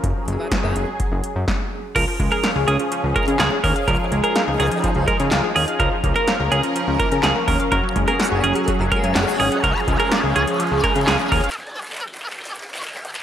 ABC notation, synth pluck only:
X:1
M:4/4
L:1/16
Q:1/4=125
K:Db
V:1 name="Synth pluck"
z16 | F, F, A, A f A D F, F, F, A, A f A D f | F, F, A, A f A D F, F, F, A, A f A D f | F, F, B, B f B D F, F, F, B, B f B D f |
G, G, A, A g A D G, G, G, A, A g A D g | F, F, A, A f A D F, F, F, A, A f A D f |]